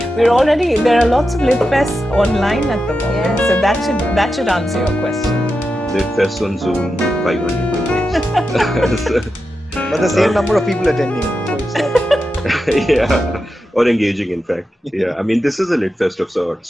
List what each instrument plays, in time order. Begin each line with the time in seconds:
Already playing: trombone C#3, alto saxophone F4
0.00 upright bass F2, kick, hi-hat pedal, ride
0.25 grand piano D#3 F#3 A#3 C#4 F4, ride
0.38 upright bass D#2, kick, ride
0.63 ride
0.76 upright bass C#2, trombone A#2, grand piano D#3 F#3 A#3 C#4 D#4, alto saxophone D#4, kick, hi-hat pedal, ride
1.01 trombone B2, alto saxophone F4, kick, ride
1.13 upright bass B1
1.39 trombone D#3, alto saxophone F#4
1.51 upright bass A#1, kick, hi-hat pedal, ride
1.75 grand piano D#3 F#3 A#3 B3 F#4, trombone D#3, alto saxophone G#4
1.88 upright bass B1, kick, snare, ride
2.12 trombone F#3, alto saxophone A#4, kick
2.25 upright bass F#1, trombone D#3, alto saxophone F#4, kick, hi-hat pedal, ride
2.49 grand piano D3 G#3 A#3 C#4 F4, trombone F3, alto saxophone G#4, ride
2.62 upright bass A#1, kick, ride
2.88 trombone F3, alto saxophone A#4
3.00 upright bass B1, kick, hi-hat pedal, ride
3.24 grand piano D3 G#3 A#3 C#4 F4, ride
3.37 upright bass C#2, trombone A#3, alto saxophone C#5, kick, ride
3.62 trombone B3, alto saxophone D5
3.74 upright bass D2, trombone A#2, alto saxophone D4, kick, hi-hat pedal, ride
3.99 trombone A#2, grand piano D#3 F#3 A#3 C#4 F4, alto saxophone D#4, kick, ride
4.12 upright bass D#2
4.37 trombone C#3, alto saxophone F4
4.49 upright bass F#2, trombone A#2, alto saxophone D#4, kick, hi-hat pedal, ride
4.74 grand piano D#3 F#3 G#3 B3 F#4, ride
4.87 upright bass G#2, trombone B2, alto saxophone D#4, ride
5.24 upright bass B2, grand piano D#3 F#3 G#3 B3 F#4, kick, hi-hat pedal, ride
5.49 trombone A#2, alto saxophone D4, ride
5.62 upright bass A#2, kick, ride
5.74 upright bass G#2
5.86 upright bass F2, snare
5.99 upright bass G#2, kick, hi-hat pedal, ride
6.24 ride
6.37 upright bass F2, kick, ride
6.61 grand piano D3 G#3 A#3 C#4 F4
6.73 upright bass F#2, trombone A#2, alto saxophone C#4, hi-hat pedal
6.98 trombone B2, grand piano D#3 F#3 G#3 B3 F#4, alto saxophone D#4, snare, ride
7.11 upright bass D#2
7.36 trombone B2, alto saxophone F4
7.49 upright bass B1, kick, hi-hat pedal, ride
7.61 upright bass G#1
7.72 upright bass F#1, grand piano F#3 B3 D#4 G#4, snare, ride
7.86 upright bass G#1, trombone D#3, alto saxophone F#4, kick, snare, ride
8.11 trombone D#3, alto saxophone G#4, kick
8.23 upright bass A#1, kick, hi-hat pedal, ride
8.48 trombone D#3, alto saxophone F#4, snare, ride
8.60 upright bass B1, trombone B2, grand piano F3 B3 D#4 G#4, alto saxophone D#4, kick, ride
8.85 snare
8.97 upright bass C#2, kick, hi-hat pedal, ride
9.23 ride
9.35 upright bass D#2, kick, ride
9.72 upright bass F2, trombone G#2, alto saxophone C#4, kick, hi-hat pedal, ride
9.97 trombone B2, grand piano F#3 B3 D#4 G#4, alto saxophone D#4, ride
10.10 upright bass G#2, kick, ride
10.23 upright bass F#2
10.35 upright bass D#2, trombone B2, alto saxophone F4
10.47 upright bass A#2, kick, hi-hat pedal, ride
10.72 trombone D#3, alto saxophone F#4, ride
10.84 upright bass B2, kick, ride
11.10 trombone D#3, alto saxophone G#4
11.22 upright bass G#2, grand piano F#3 B3 D#4 G#4, kick, hi-hat pedal, ride
11.46 trombone D#3, alto saxophone F#4, ride
11.59 upright bass A#2, trombone F3, alto saxophone G#4, kick, ride
11.96 upright bass D#2, kick, hi-hat pedal, ride
12.21 ride
12.34 upright bass F2, kick, ride
12.71 upright bass D2, grand piano F3 A#3 D4 G#4, kick, hi-hat pedal, ride
12.83 upright bass A#1
12.95 upright bass G#1, ride
13.08 upright bass D#2, grand piano D#3 F#3 C#4 F4, trombone A#3, alto saxophone D#4, kick, snare, splash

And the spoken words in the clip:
We're already there are lots of Lit Fests online at the moment, yes. so that should yeah. that should answer your question. Lit Fest on Zoom with 500 windows. but the same uh, number of people attending, so it's not. yeah, or engaging, in fact. Yeah, I mean, this is a lit fest of sorts.